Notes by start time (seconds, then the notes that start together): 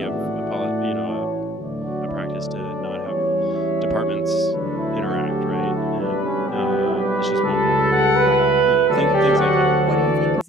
0.01 A1 A3 F#4 D5 F#5
0.54 A2
1.06 A1 E4 C#5 A5
1.57 D2 F#3 A3 D5
1.83 F#4
2.07 E4 A4
2.32 D4
2.56 F#3 D4 D5
2.81 B3
3.06 E2 G3 C#4 C#5
3.55 E5
4.03 C#5
4.53 D2 F#3 D4 A4 B4
4.78 E4
5.02 F#3 F#4 A4
5.28 G4
5.51 F#3 F#4 A4
5.76 E4
5.99 B1 G3 D4 B4
6.25 C#4
6.48 G3 B3 G4 B4
6.85 E4
6.95 G3 G4 B4
7.33 G4
7.43 C#2 G3 A4
7.92 F#5
8.17 B4
8.40 E5
8.89 D2 F#3 A4 D5
9.14 G4
9.38 F#3 F#4 A4 F#5
9.88 E3 D5
10.37 F#1 D3 A3 A4 C#5